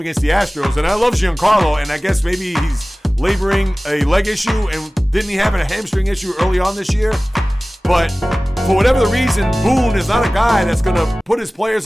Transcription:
0.17 kick loud
0.17 closed hi-hat medium
0.30 closed hi-hat soft
0.41 open hi-hat loud
0.65 kick loud
0.65 clap loud
0.65 closed hi-hat medium
0.78 closed hi-hat soft
0.89 open hi-hat loud
1.02 closed hi-hat soft
1.13 kick loud
1.13 closed hi-hat medium
1.37 open hi-hat loud
1.50 closed hi-hat soft
1.61 kick loud
1.61 clap loud
1.61 closed hi-hat medium
1.74 closed hi-hat soft
1.85 open hi-hat medium
1.98 closed hi-hat medium
2.09 kick loud
2.09 closed hi-hat medium
2.22 closed hi-hat soft
2.33 open hi-hat loud
2.57 kick loud
2.57 clap loud
2.57 closed hi-hat medium
2.70 closed hi-hat soft
2.81 open hi-hat loud
2.94 closed hi-hat soft
3.05 kick loud
3.05 closed hi-hat medium
3.18 closed hi-hat soft
3.29 kick medium
3.29 clap medium
3.29 open hi-hat loud
3.42 closed hi-hat soft
3.53 kick loud
3.53 clap loud
3.53 closed hi-hat medium
3.66 closed hi-hat soft
3.77 open hi-hat loud
3.90 closed hi-hat soft
4.01 kick loud
4.01 closed hi-hat medium
4.14 closed hi-hat soft
4.25 open hi-hat loud
4.49 kick loud
4.49 clap loud
4.49 closed hi-hat medium
4.62 closed hi-hat soft
4.73 open hi-hat loud
4.86 closed hi-hat soft
4.97 kick loud
4.97 closed hi-hat medium
5.21 open hi-hat loud
5.34 closed hi-hat soft
5.45 kick loud
5.45 clap loud
5.45 closed hi-hat medium
5.58 closed hi-hat soft
5.69 open hi-hat loud
5.82 closed hi-hat soft
5.93 kick loud
5.93 closed hi-hat medium
6.06 closed hi-hat soft
6.17 open hi-hat loud
6.41 kick loud
6.41 clap loud
6.41 closed hi-hat medium
6.54 closed hi-hat soft
6.65 open hi-hat loud
6.78 closed hi-hat soft
6.89 kick loud
6.89 closed hi-hat medium
7.02 closed hi-hat soft
7.13 kick medium
7.13 clap medium
7.13 open hi-hat loud
7.26 closed hi-hat soft
7.37 kick loud
7.37 clap loud
7.37 closed hi-hat medium
7.50 closed hi-hat soft
7.61 open hi-hat loud
7.74 closed hi-hat soft
7.85 8.19 F#1 medium
7.85 8.00 F#3 medium
7.85 8.00 F#4 medium
7.85 8.00 A#4 medium
7.85 8.00 C#5 medium
7.85 8.00 F5 medium
7.85 8.00 F#5 loud
7.85 kick loud
7.85 closed hi-hat medium
7.98 closed hi-hat soft
8.09 open hi-hat loud
8.22 8.55 F#1 medium
8.22 8.36 F#3 medium
8.22 8.36 F#4 medium
8.22 8.36 A#4 medium
8.22 8.36 C#5 medium
8.22 8.36 F5 medium
8.22 8.36 F#5 medium
8.33 kick loud
8.33 clap loud
8.33 closed hi-hat medium
8.46 closed hi-hat soft
8.57 8.91 F#1 medium
8.57 8.72 F#3 medium
8.57 8.72 F#4 medium
8.57 8.72 A#4 medium
8.57 8.72 C#5 medium
8.57 8.72 F5 medium
8.57 8.72 F#5 medium
8.57 open hi-hat loud
8.70 closed hi-hat soft
8.81 kick loud
8.81 closed hi-hat medium
8.94 9.39 F#1 medium
8.94 9.39 F#3 medium
8.94 9.39 F#4 medium
8.94 9.39 A#4 medium
8.94 9.39 C#5 medium
8.94 9.39 F5 medium
8.94 9.39 F#5 medium
9.05 open hi-hat loud
9.18 closed hi-hat soft
9.29 kick loud
9.29 clap loud
9.29 closed hi-hat medium
9.42 9.75 A1 medium
9.42 9.65 A3 medium
9.42 9.65 F#4 medium
9.42 9.65 A4 medium
9.42 9.65 C#5 medium
9.42 9.65 E5 medium
9.42 9.65 A5 loud
9.42 closed hi-hat soft
9.53 open hi-hat loud
9.66 closed hi-hat soft
9.77 10.11 A1 medium
9.77 9.92 A3 medium
9.77 9.92 F#4 medium
9.77 9.92 A4 medium
9.77 9.92 C#5 medium
9.77 9.92 E5 medium
9.77 9.92 F#5 loud
9.77 kick loud
9.77 closed hi-hat medium
9.90 closed hi-hat soft
10.01 open hi-hat loud
10.14 10.47 A1 loud
10.14 10.28 A3 medium
10.14 10.28 F#4 medium
10.14 10.28 A4 medium
10.14 10.28 C#5 medium
10.14 10.28 E5 medium
10.14 10.28 F#5 medium
10.25 kick loud
10.25 clap loud
10.25 closed hi-hat medium
10.38 closed hi-hat soft
10.49 10.83 A1 medium
10.49 10.64 A3 medium
10.49 10.65 F#4 medium
10.49 10.65 A4 medium
10.49 10.65 C#5 medium
10.49 10.65 E5 medium
10.49 10.65 B5 medium
10.49 open hi-hat medium
10.62 closed hi-hat soft
10.73 kick loud
10.73 closed hi-hat medium
10.86 11.21 A1 loud
10.86 11.21 A3 medium
10.86 11.21 F#4 medium
10.86 11.21 A4 medium
10.86 11.21 C#5 medium
10.86 11.21 E5 medium
10.86 11.21 F#5 medium
10.86 closed hi-hat soft
10.97 kick medium
10.97 clap medium
10.97 open hi-hat loud
11.10 closed hi-hat soft

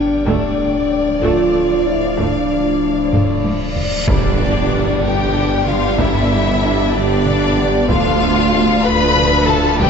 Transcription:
0.00 0.28 G1 medium
0.00 0.27 B3 medium
0.00 0.23 D4 medium
0.00 0.25 D4 medium
0.00 0.27 G4 medium
0.00 0.23 D5 medium
0.00 1.18 G5 medium
0.26 4.07 D1 medium
0.26 0.34 D2 medium
0.26 0.35 D2 medium
0.26 4.08 F3 medium
0.26 0.56 A3 medium
0.26 4.08 A3 medium
0.26 1.20 D4 medium
0.26 4.04 D4 medium
0.26 3.84 D5 medium
0.26 4.04 D5 medium
0.26 taiko medium
1.21 1.30 D2 medium
1.21 1.51 A3 medium
1.21 1.84 F4 medium
1.21 3.88 F5 medium
1.21 taiko medium
1.54 1.62 D2 soft
1.54 1.62 D2 medium
1.54 1.62 A3 medium
1.86 2.17 E4 medium
2.17 2.25 D2 medium
2.17 2.47 A3 medium
2.17 3.73 D4 medium
2.17 taiko medium
2.17 reverse cymbal medium
3.12 3.20 D2 medium
3.12 3.21 D2 medium
3.12 3.42 A3 medium
3.12 taiko low-mid medium
3.44 3.52 D2 soft
3.44 3.52 A3 soft
3.44 taiko high medium
3.76 taiko low medium
4.07 7.90 G1 medium
4.07 4.92 G1 medium
4.07 4.92 G2 medium
4.07 4.37 G3 medium
4.07 7.85 B3 medium
4.07 4.37 D4 medium
4.07 7.85 D4 medium
4.07 4.99 D4 medium
4.07 7.85 G4 medium
4.07 7.85 D5 medium
4.07 4.99 D5 medium
4.07 taiko medium
4.07 impact medium
4.39 4.71 B3 medium
4.39 4.71 G4 medium
4.71 5.03 G3 medium
4.71 4.82 B3 medium
4.71 5.03 D4 medium
4.71 4.82 D4 medium
5.02 5.87 G1 medium
5.02 5.87 G2 medium
5.02 5.34 B3 medium
5.02 5.34 G4 medium
5.02 5.67 G4 medium
5.02 5.65 G5 medium
5.34 5.64 G3 medium
5.34 5.64 D4 medium
5.34 taiko mid medium
5.66 5.98 B3 medium
5.66 5.78 B3 medium
5.66 5.78 D4 medium
5.66 5.98 F4 medium
5.66 5.98 G4 medium
5.66 5.99 F5 medium
5.66 taiko mid medium
5.98 6.82 G1 medium
5.98 6.83 G1 medium
5.98 6.82 G2 medium
5.98 6.30 G3 medium
5.98 6.30 D4 medium
5.98 6.92 E4 medium
5.98 6.94 E5 medium
5.98 taiko medium
6.30 6.62 B3 medium
6.30 6.62 G4 medium
6.62 6.91 G3 medium
6.62 6.73 B3 medium
6.62 6.91 D4 medium
6.62 6.73 D4 medium
6.94 7.78 G1 medium
6.94 7.78 G2 medium
6.94 7.25 B3 medium
6.94 7.89 D4 medium
6.94 7.25 G4 medium
6.94 7.89 D5 loud
7.25 7.57 G3 medium
7.25 7.57 D4 medium
7.25 taiko mid medium
7.57 7.89 B3 medium
7.57 7.68 B3 medium
7.57 7.68 D4 medium
7.57 7.89 G4 medium
7.57 taiko mid medium
7.88 9.89 D1 medium
7.88 8.73 D2 medium
7.88 8.19 F3 medium
7.88 9.89 A3 medium
7.88 9.89 D4 medium
7.88 8.18 D4 medium
7.88 8.82 F4 loud
7.88 9.89 A4 medium
7.88 9.89 D5 medium
7.88 8.82 F5 loud
7.88 taiko medium
8.21 8.53 A3 medium
8.21 8.52 F4 medium
8.51 8.84 F3 medium
8.51 8.63 A3 medium
8.51 8.63 D4 medium
8.51 8.84 D4 medium
8.84 9.68 D2 medium
8.84 9.16 A3 medium
8.84 9.16 F4 medium
8.84 9.47 B4 loud
8.84 9.48 B5 loud
9.15 9.45 F3 medium
9.15 9.45 D4 medium
9.15 taiko mid medium
9.47 9.79 A3 medium
9.47 9.59 A3 medium
9.47 9.59 D4 medium
9.47 9.79 F4 medium
9.47 9.79 A4 loud
9.47 9.79 A5 loud
9.47 taiko mid medium
9.79 9.89 D2 loud
9.79 9.89 F3 medium
9.79 9.89 D4 medium
9.79 9.89 G4 loud
9.79 9.89 G5 loud
9.79 taiko loud

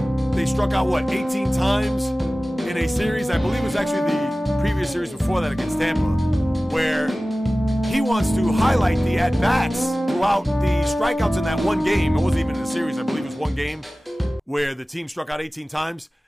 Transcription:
0.00 0.29 C2 medium
0.00 1.23 E3 medium
0.00 1.20 G3 medium
0.00 2.59 C4 loud
0.00 1.21 D4 medium
0.00 1.20 B4 medium
0.18 closed hi-hat medium
0.33 1.04 C2 loud
0.33 kick loud
0.33 closed hi-hat medium
0.55 closed hi-hat medium
0.70 closed hi-hat medium
0.93 closed hi-hat soft
1.08 snare loud
1.08 closed hi-hat medium
1.30 closed hi-hat medium
1.45 2.39 C2 medium
1.45 kick medium
1.45 closed hi-hat medium
1.67 closed hi-hat medium
1.82 closed hi-hat loud
2.05 closed hi-hat soft
2.19 3.16 E3 medium
2.19 3.16 G3 medium
2.19 3.17 E4 medium
2.19 3.16 B4 medium
2.19 kick medium
2.19 closed hi-hat medium
2.43 closed hi-hat soft
2.58 3.36 B3 medium
2.58 snare medium
2.58 closed hi-hat loud
2.81 kick medium
2.81 closed hi-hat soft
2.96 3.16 D2 medium
2.96 snare soft
2.96 closed hi-hat medium
3.19 closed hi-hat medium
3.33 3.67 A#1 loud
3.33 4.57 F3 medium
3.33 4.58 A3 medium
3.33 4.58 C4 medium
3.33 3.71 C4 loud
3.33 4.58 D4 medium
3.33 kick loud
3.33 crash medium
3.55 closed hi-hat medium
3.71 4.42 D4 loud
3.71 closed hi-hat medium
3.94 closed hi-hat soft
4.08 snare loud
4.08 closed hi-hat medium
4.31 closed hi-hat medium
4.45 4.79 C2 medium
4.45 5.17 D4 medium
4.45 closed hi-hat medium
4.68 kick medium
4.68 closed hi-hat medium
4.83 closed hi-hat loud
5.05 closed hi-hat soft
5.20 5.76 A1 medium
5.20 5.95 F3 medium
5.20 5.94 A3 medium
5.20 5.94 C4 medium
5.20 5.96 D5 medium
5.20 kick medium
5.20 closed hi-hat medium
5.44 closed hi-hat soft
5.58 6.37 D#4 medium
5.58 snare loud
5.58 closed hi-hat loud
5.81 closed hi-hat soft
5.95 6.67 F1 medium
5.95 7.20 G3 medium
5.95 7.20 A3 medium
5.95 7.20 C4 medium
5.95 6.04 D4 medium
5.95 kick loud
5.95 closed hi-hat medium
6.02 7.24 D#4 medium
6.18 closed hi-hat medium
6.33 7.12 C4 loud
6.33 kick loud
6.33 closed hi-hat medium
6.55 closed hi-hat medium
6.70 closed hi-hat medium
6.93 closed hi-hat medium
7.08 8.62 A3 medium
7.08 snare loud
7.08 closed hi-hat medium
7.31 closed hi-hat medium
7.45 7.79 C2 medium
7.45 kick medium
7.45 closed hi-hat medium
7.68 closed hi-hat medium
7.83 closed hi-hat loud
8.05 closed hi-hat medium
8.20 8.54 A1 medium
8.20 8.56 G3 medium
8.20 8.57 A3 medium
8.20 8.58 C4 medium
8.20 8.57 D#4 medium
8.20 kick medium
8.20 closed hi-hat medium
8.43 closed hi-hat soft
8.57 9.29 F1 medium
8.57 9.22 C3 medium
8.57 9.22 G3 medium
8.57 9.22 A3 medium
8.57 9.34 B3 medium
8.57 9.22 D#4 medium
8.57 snare loud
8.57 closed hi-hat loud
8.80 kick loud
8.80 closed hi-hat soft
8.95 snare soft
8.95 closed hi-hat medium
9.18 closed hi-hat soft
9.32 9.67 A#1 medium
9.32 10.57 F3 medium
9.32 9.69 A#3 loud
9.32 10.58 C4 medium
9.32 10.58 D4 medium
9.32 10.58 A4 medium
9.32 kick loud
9.32 closed hi-hat medium
9.55 closed hi-hat medium
9.70 10.19 C4 loud
9.70 snare soft
9.70 closed hi-hat medium
9.93 closed hi-hat soft
10.08 snare loud
10.08 closed hi-hat medium
10.31 closed hi-hat medium
10.45 10.79 C2 loud
10.45 11.23 D4 loud
10.45 closed hi-hat medium
10.67 kick medium
10.67 closed hi-hat medium
10.82 closed hi-hat loud
11.05 closed hi-hat soft
11.19 11.76 A1 medium
11.19 11.95 F3 medium
11.19 11.95 A3 medium
11.19 11.95 C4 medium
11.19 11.61 E4 medium
11.19 11.96 D5 medium
11.19 kick loud
11.19 closed hi-hat medium
11.43 closed hi-hat soft
11.58 12.20 D#4 loud
11.58 snare loud
11.58 closed hi-hat loud
11.80 closed hi-hat soft
11.95 12.29 F1 medium
11.95 13.20 G3 medium
11.95 13.20 A3 medium
11.95 13.20 C4 medium
11.95 13.21 D#4 medium
11.95 kick loud
11.95 closed hi-hat medium
12.18 13.68 C4 loud
12.18 closed hi-hat medium
12.32 kick loud
12.32 closed hi-hat medium
12.54 closed hi-hat medium
12.70 closed hi-hat medium
12.93 closed hi-hat medium
13.08 snare loud
13.08 closed hi-hat medium
13.31 closed hi-hat medium
13.45 kick medium
13.45 closed hi-hat medium
13.67 closed hi-hat medium
13.83 closed hi-hat loud
14.06 14.20 F4 medium
14.06 14.20 B4 medium
14.06 closed hi-hat medium
14.20 14.40 G4 medium
14.20 14.40 C5 medium
14.20 kick medium
14.20 closed hi-hat medium

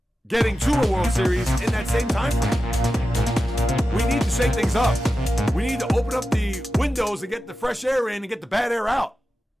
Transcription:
0.41 0.50 A#2 medium
0.41 5.52 A#2 medium
0.41 7.17 C#4 medium
0.41 kick loud
0.41 closed hi-hat medium
0.41 ride medium
0.52 0.61 A#1 medium
0.52 7.17 F5 medium
0.61 0.73 A#1 loud
0.61 0.68 A#2 medium
0.61 open hi-hat loud
0.61 ride medium
0.73 0.81 C3 medium
0.73 closed hi-hat medium
0.83 kick loud
0.83 snare loud
0.83 closed hi-hat medium
0.83 ride medium
0.94 1.03 A#1 medium
0.94 1.02 G#2 medium
0.94 7.17 A#4 medium
1.04 1.15 A#1 loud
1.04 1.08 A#3 medium
1.04 open hi-hat loud
1.04 ride medium
1.15 1.24 A#2 medium
1.15 closed hi-hat medium
1.25 kick loud
1.25 closed hi-hat medium
1.25 open hi-hat medium
1.36 1.46 A#1 medium
1.36 1.42 A#2 medium
1.46 1.57 A#1 loud
1.46 1.56 C3 medium
1.46 snare soft
1.46 open hi-hat loud
1.46 ride medium
1.57 closed hi-hat medium
1.67 1.77 G#2 medium
1.67 kick loud
1.67 snare loud
1.67 closed hi-hat medium
1.67 ride medium
1.78 1.88 A#1 medium
1.78 1.82 A#3 medium
1.88 2.00 A#1 loud
1.88 1.98 A#2 medium
1.88 open hi-hat loud
1.88 ride medium
2.00 closed hi-hat medium
2.09 2.16 A#2 medium
2.09 kick loud
2.09 closed hi-hat medium
2.09 ride medium
2.21 2.30 A#1 medium
2.21 2.29 C3 medium
2.31 2.42 A#1 loud
2.31 open hi-hat loud
2.31 ride medium
2.42 2.50 G#2 medium
2.42 snare soft
2.42 closed hi-hat medium
2.52 2.56 A#3 medium
2.52 kick loud
2.52 snare loud
2.52 closed hi-hat medium
2.52 ride medium
2.63 2.73 A#1 medium
2.63 2.71 A#2 medium
2.73 2.84 A#1 loud
2.73 snare soft
2.73 open hi-hat loud
2.73 ride medium
2.84 2.90 A#2 medium
2.84 snare medium
2.84 closed hi-hat medium
2.94 3.04 C3 medium
2.94 kick loud
2.94 closed hi-hat medium
2.94 ride medium
3.05 3.15 A#1 medium
3.15 3.26 A#1 loud
3.15 3.25 G#2 medium
3.15 snare medium
3.15 open hi-hat loud
3.15 ride medium
3.26 3.30 A#3 medium
3.26 snare medium
3.26 closed hi-hat medium
3.36 3.46 A#2 medium
3.36 kick loud
3.36 snare loud
3.36 closed hi-hat medium
3.36 ride medium
3.47 3.57 A#1 medium
3.47 snare soft
3.58 3.69 A#1 loud
3.58 3.64 A#2 medium
3.58 open hi-hat loud
3.58 ride medium
3.69 3.77 C3 medium
3.69 closed hi-hat medium
3.78 kick loud
3.78 closed hi-hat medium
3.78 ride medium
3.90 3.99 A#1 medium
3.90 3.98 G#2 medium
3.99 4.11 A#1 loud
3.99 4.04 A#3 medium
3.99 open hi-hat loud
3.99 ride medium
4.11 4.19 A#2 medium
4.11 closed hi-hat medium
4.21 kick loud
4.21 snare loud
4.21 closed hi-hat medium
4.21 ride medium
4.32 4.42 A#1 medium
4.32 4.38 A#2 medium
4.42 4.53 A#1 loud
4.42 4.51 C3 medium
4.42 open hi-hat loud
4.42 ride medium
4.53 closed hi-hat medium
4.63 4.72 G#2 medium
4.63 kick loud
4.63 closed hi-hat medium
4.63 open hi-hat medium
4.74 4.84 A#1 medium
4.74 4.78 A#3 medium
4.84 4.95 A#1 loud
4.84 4.94 A#2 medium
4.84 snare soft
4.84 open hi-hat loud
4.84 ride medium
4.95 closed hi-hat medium
5.05 5.12 A#2 medium
5.05 kick loud
5.05 snare loud
5.05 closed hi-hat medium
5.05 ride medium
5.17 5.26 A#1 medium
5.17 5.25 C3 medium
5.26 5.38 A#1 loud
5.26 open hi-hat loud
5.26 ride medium
5.38 5.46 G#2 medium
5.38 closed hi-hat medium
5.48 kick loud
5.48 closed hi-hat medium
5.69 open hi-hat loud
5.80 closed hi-hat medium
5.90 kick loud
5.90 closed hi-hat medium
6.11 open hi-hat loud
6.22 closed hi-hat medium
6.32 kick loud
6.32 closed hi-hat medium
6.53 open hi-hat loud
6.65 closed hi-hat medium
6.74 kick loud
6.74 closed hi-hat medium
6.96 open hi-hat loud
7.07 closed hi-hat medium

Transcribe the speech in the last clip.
getting to a World Series in that same time frame. We need to shake things up. We need to open up the windows and get the fresh air in and get the bad air out.